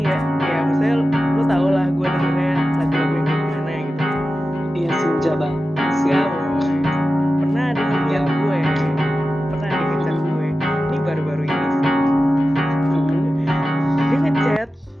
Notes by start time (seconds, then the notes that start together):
Already playing: G#3
0.05 D#3 F#3 A#3 C#4 F#4
0.40 D#3 F#3 A#3 C#4 F#4
1.12 D#3 F#3 A#3 C#4 F#4
2.04 D#3 F#3 A#3 C#4 F#4
2.19 D#3 F#3 A#3 C#4 F#4
2.55 D#3 F#3 A#3 C#4 F#4
2.92 D#3 F#3 G#3 C4 F#4
3.26 D#3 F#3 G#3 C4 F#4
3.98 D#3 F#3 G#3 C4 F#4
4.89 D#3 F#3 G#3 C4 F#4
5.76 D#3 F#3 A#3 C#4 F#4
6.11 D#3 F#3 A#3 C#4 F#4
6.84 D#3 F#3 A#3 C#4 F#4
7.75 D#3 F#3 A#3 C#4 F#4
7.91 D#3 F#3 A#3 C#4 F#4
8.26 D#3 F#3 A#3 C#4 F#4
8.63 D#3 F#3 G#3 C4 F#4
8.97 D#3 F#3 G#3 C4 F#4
9.70 D#3 F#3 G#3 C4 F#4
10.60 D#3 F#3 G#3 C4 F#4
11.48 D#3 F#3 A#3 C#4 F#4
11.83 D#3 F#3 A#3 C#4 F#4
12.55 D#3 F#3 A#3 C#4 F#4
13.47 D#3 F#3 A#3 C#4 F#4
13.62 D#3 F#3 A#3 C#4 F#4
13.98 D#3 F#3 A#3 C#4 F#4
14.35 D#3 F#3 G#3 C4 F#4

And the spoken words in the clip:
ya. Ya maksudnya lo tau lah gue dengernya lagu-lagu yang kayak gimana gitu. Iya senja sih. Enggak woy. Pernah ada yang ngechat Iya. gue. Pernah ada yang ngechat Mm-mm. gue. Ini baru-baru ini sih. Mm-mm. Dia ngechat